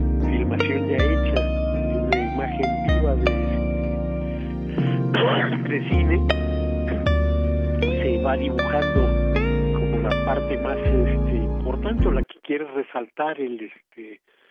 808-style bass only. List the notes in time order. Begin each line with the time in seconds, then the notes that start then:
Already playing: C2
0.45 G2
0.98 C2
2.88 C2
4.78 C3
5.92 D2
7.06 D2
8.96 A#1
10.86 A#1
11.99 F1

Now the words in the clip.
filmación ya hecha de una imagen viva de este de cine se va dibujando como la parte más este importante o la que quiere resaltar el este